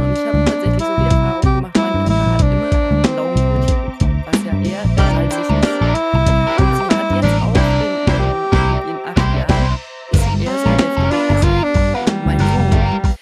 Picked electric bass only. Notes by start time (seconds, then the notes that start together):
Already playing: C2
0.34 D2
0.46 muted picked electric bass stroke
0.66 A#1
0.98 C2
1.11 C2
1.44 C3
1.94 G2
2.07 A1
2.26 A#1
2.40 C2
2.91 D2
3.36 C2
3.88 muted picked electric bass stroke
4.01 D2
4.33 muted picked electric bass stroke
4.52 G2
4.85 A#1
4.98 C2
5.50 D2
5.62 muted picked electric bass stroke
5.81 A#1
6.14 C2
6.26 C2
6.59 C3
7.10 G2
7.24 A1
7.43 A#1
7.56 C2
8.07 C2
8.53 C2
9.17 C2
9.49 C2
10.14 G1
10.66 A#1
10.79 muted picked electric bass stroke
10.98 F1
11.30 G1
11.42 G1
11.75 G2
12.26 D2
12.39 G1
12.58 F1
12.72 G1